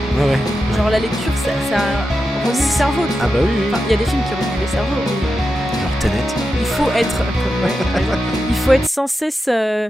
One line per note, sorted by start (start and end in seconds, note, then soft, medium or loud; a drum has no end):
0.00 0.11 E3 medium
0.00 0.90 G#3 medium
0.00 0.95 G#4 medium
0.10 0.22 E1 medium
0.10 0.27 E2 loud
0.10 0.26 B2 medium
0.10 0.26 E3 medium
0.10 kick loud
0.10 open hi-hat medium
0.26 0.39 E1 medium
0.26 0.43 E2 medium
0.26 0.43 B2 medium
0.26 0.45 E3 medium
0.26 open hi-hat medium
0.44 0.55 E1 medium
0.44 0.59 E2 medium
0.44 0.58 B2 loud
0.44 0.59 E3 medium
0.44 snare loud
0.44 open hi-hat medium
0.59 0.72 E1 medium
0.59 0.75 E2 medium
0.59 0.76 B2 medium
0.59 0.78 E3 loud
0.59 kick medium
0.59 open hi-hat medium
0.76 0.99 E1 medium
0.76 0.94 E2 medium
0.76 0.94 B2 medium
0.76 0.94 E3 medium
0.76 kick loud
0.76 open hi-hat medium
0.94 1.09 E2 medium
0.94 1.10 B2 medium
0.94 1.11 E3 medium
0.94 open hi-hat medium
1.10 1.21 B1 medium
1.10 1.26 E2 medium
1.10 1.26 B2 medium
1.10 1.26 E3 loud
1.10 snare loud
1.10 open hi-hat medium
1.26 1.38 C#2 medium
1.26 1.43 C#3 medium
1.26 1.43 G#3 medium
1.26 1.42 C#4 medium
1.26 kick loud
1.26 open hi-hat medium
1.43 1.66 C#2 medium
1.43 1.59 C#3 medium
1.43 1.59 G#3 medium
1.43 1.60 C#4 loud
1.43 1.91 C#4 medium
1.43 1.91 C#5 medium
1.43 open hi-hat medium
1.59 1.75 C#3 medium
1.59 1.75 G#3 medium
1.59 1.74 C#4 medium
1.59 open hi-hat medium
1.75 1.97 C#2 medium
1.75 1.92 C#3 medium
1.75 1.92 G#3 loud
1.75 1.92 C#4 medium
1.75 snare loud
1.75 open hi-hat medium
1.92 2.11 C#3 loud
1.92 2.09 G#3 loud
1.92 2.10 C#4 medium
1.92 kick medium
1.92 open hi-hat soft
2.10 2.21 C#2 medium
2.10 2.24 C#3 medium
2.10 2.24 G#3 medium
2.10 2.24 C#4 medium
2.10 2.42 E4 medium
2.10 2.44 E5 medium
2.10 kick medium
2.10 open hi-hat medium
2.25 2.36 C#2 medium
2.25 2.42 C#3 medium
2.25 2.41 G#3 medium
2.25 2.41 C#4 medium
2.25 open hi-hat medium
2.41 2.52 C#3 loud
2.41 2.58 C#3 medium
2.41 2.57 G#3 medium
2.41 2.59 C#4 loud
2.41 2.59 F#4 medium
2.41 2.60 F#5 medium
2.41 snare loud
2.41 open hi-hat medium
2.58 2.70 G#2 medium
2.58 2.77 C#3 medium
2.58 2.76 G#3 medium
2.58 2.75 C#4 medium
2.58 3.55 G#4 medium
2.58 3.56 G#5 medium
2.58 kick medium
2.58 open hi-hat medium
2.75 2.86 C#2 medium
2.75 2.91 C#3 medium
2.75 2.91 G#3 medium
2.75 2.92 C#4 loud
2.75 kick loud
2.75 open hi-hat medium
2.92 3.03 C#2 medium
2.92 3.09 C#3 medium
2.92 3.08 G#3 medium
2.92 3.08 C#4 medium
2.92 open hi-hat medium
3.07 3.18 C#2 medium
3.07 3.25 C#3 medium
3.07 3.25 G#3 medium
3.07 3.27 C#4 loud
3.07 snare loud
3.07 open hi-hat medium
3.25 3.35 C#2 medium
3.25 3.42 C#3 medium
3.25 3.41 G#3 medium
3.25 3.41 C#4 loud
3.25 kick medium
3.25 open hi-hat medium
3.41 3.62 C#2 medium
3.41 3.58 C#3 medium
3.41 3.57 G#3 medium
3.41 3.59 C#4 medium
3.41 kick loud
3.41 open hi-hat medium
3.57 3.75 C#3 medium
3.57 3.74 G#3 medium
3.57 3.74 C#4 medium
3.57 open hi-hat medium
3.73 3.85 C#2 medium
3.73 3.90 C#3 medium
3.73 3.90 G#3 medium
3.73 3.91 C#4 loud
3.73 snare loud
3.73 open hi-hat medium
3.90 4.01 C#2 medium
3.90 4.07 C#3 medium
3.90 4.07 G#3 medium
3.90 6.53 C#4 medium
3.90 kick medium
3.90 open hi-hat medium
4.06 4.28 C#2 medium
4.06 4.23 F#2 medium
4.06 4.23 C#3 medium
4.06 4.23 F#3 loud
4.06 4.54 F#4 medium
4.06 4.54 F#5 medium
4.06 kick loud
4.06 open hi-hat medium
4.23 4.38 F#2 medium
4.23 4.40 C#3 medium
4.23 4.41 F#3 medium
4.23 open hi-hat medium
4.39 4.61 C#2 medium
4.39 4.57 F#2 medium
4.39 4.56 C#3 loud
4.39 4.56 F#3 loud
4.39 snare loud
4.39 open hi-hat medium
4.56 4.72 F#2 medium
4.56 4.72 C#3 medium
4.56 4.74 F#3 loud
4.56 kick medium
4.56 open hi-hat medium
4.72 4.84 C#2 medium
4.72 4.90 F#2 medium
4.72 4.89 C#3 medium
4.72 4.90 F#3 medium
4.72 5.04 C#4 medium
4.72 5.04 C#5 medium
4.72 kick loud
4.72 open hi-hat medium
4.89 5.00 C#2 medium
4.89 5.05 F#2 medium
4.89 5.04 C#3 medium
4.89 5.06 F#3 loud
4.89 open hi-hat medium
5.04 5.23 F#2 medium
5.04 5.15 C#3 medium
5.04 5.22 C#3 medium
5.04 5.22 F#3 loud
5.04 5.11 B3 medium
5.04 5.11 B4 loud
5.04 snare loud
5.04 open hi-hat medium
5.22 5.38 F#2 medium
5.22 5.33 G#2 medium
5.22 5.38 C#3 medium
5.22 5.39 F#3 medium
5.22 5.38 A#3 medium
5.22 5.39 A#4 medium
5.22 kick medium
5.22 open hi-hat medium
5.37 5.49 C#2 medium
5.37 5.55 F#2 loud
5.37 5.54 C#3 loud
5.37 5.55 F#3 loud
5.37 5.83 F#4 medium
5.37 5.84 F#5 loud
5.37 kick loud
5.37 open hi-hat medium
5.54 5.65 C#2 medium
5.54 5.70 F#2 medium
5.54 5.70 C#3 medium
5.54 5.71 F#3 medium
5.54 open hi-hat medium
5.71 5.82 C#2 medium
5.71 5.87 F#2 medium
5.71 5.87 C#3 medium
5.71 5.87 F#3 medium
5.71 snare loud
5.71 open hi-hat medium
5.87 5.98 C#2 medium
5.87 6.03 F#2 medium
5.87 6.03 C#3 medium
5.87 6.04 F#3 medium
5.87 kick medium
5.87 open hi-hat medium
6.03 6.24 C#2 medium
6.03 6.20 F#2 medium
6.03 6.19 C#3 medium
6.03 6.20 F#3 medium
6.03 6.36 D#4 medium
6.03 kick loud
6.03 open hi-hat medium
6.07 6.39 D#5 medium
6.19 6.35 F#2 medium
6.19 6.36 C#3 medium
6.19 6.37 F#3 medium
6.19 open hi-hat medium
6.35 6.46 C#2 loud
6.35 6.52 F#2 medium
6.35 6.52 C#3 loud
6.35 6.52 F#3 loud
6.35 6.53 C#4 medium
6.35 snare loud
6.35 open hi-hat medium
6.40 6.53 C#5 medium
6.52 6.63 B1 medium
6.52 6.70 B2 medium
6.52 6.70 F#3 medium
6.52 6.70 B3 loud
6.52 6.69 B3 medium
6.52 kick loud
6.52 open hi-hat medium
6.56 6.72 B4 medium
6.69 6.91 B1 loud
6.69 6.84 B2 medium
6.69 6.85 F#3 medium
6.69 6.86 B3 medium
6.69 7.16 D#4 medium
6.69 7.16 D#5 loud
6.69 open hi-hat medium
6.85 7.03 B2 medium
6.85 7.01 F#3 medium
6.85 7.01 B3 medium
6.85 open hi-hat medium
7.01 7.23 B1 medium
7.01 7.17 B2 medium
7.01 7.17 F#3 medium
7.01 7.19 B3 loud
7.01 snare loud
7.01 open hi-hat medium
7.17 7.34 B2 loud
7.17 7.33 F#3 medium
7.17 7.32 B3 loud
7.17 kick medium
7.17 open hi-hat soft
7.34 7.45 B1 loud
7.34 7.50 B2 medium
7.34 7.50 F#3 medium
7.34 7.51 B3 loud
7.34 7.66 B3 medium
7.34 7.68 B4 medium
7.34 kick loud
7.34 open hi-hat medium
7.50 7.61 B1 medium
7.50 7.67 B2 medium
7.50 7.66 F#3 medium
7.50 7.66 B3 medium
7.50 open hi-hat medium
7.65 7.76 B2 medium
7.65 7.82 B2 medium
7.65 7.82 F#3 medium
7.65 7.83 B3 loud
7.65 7.84 B3 medium
7.65 snare loud
7.65 open hi-hat medium
7.69 7.86 B4 medium
7.83 7.95 F#2 loud
7.83 8.00 B2 medium
7.83 8.00 F#3 medium
7.83 7.99 B3 medium
7.83 8.00 C#4 medium
7.83 8.03 C#5 medium
7.83 kick medium
7.83 open hi-hat medium
8.00 8.11 B1 medium
8.00 8.15 B2 loud
8.00 8.15 F#3 loud
8.00 8.15 B3 loud
8.00 8.88 D#4 medium
8.00 8.88 D#5 medium
8.00 kick loud
8.00 open hi-hat medium
8.16 8.26 B1 medium
8.16 8.33 B2 medium
8.16 8.32 F#3 medium
8.16 8.32 B3 medium
8.16 open hi-hat medium
8.32 8.44 B1 loud
8.32 8.47 B2 medium
8.32 8.48 F#3 medium
8.32 8.49 B3 loud
8.32 snare loud
8.32 open hi-hat medium
8.48 8.60 B1 medium
8.48 8.65 B2 medium
8.48 8.65 F#3 loud
8.48 8.64 B3 loud
8.48 kick medium
8.48 open hi-hat medium
8.65 8.87 G#1 medium
8.65 8.81 B2 medium
8.65 8.82 F#3 medium
8.65 8.82 B3 medium
8.65 kick loud
8.65 open hi-hat medium
8.82 8.88 B2 loud
8.82 8.88 F#3 medium
8.82 8.88 B3 loud
8.82 open hi-hat medium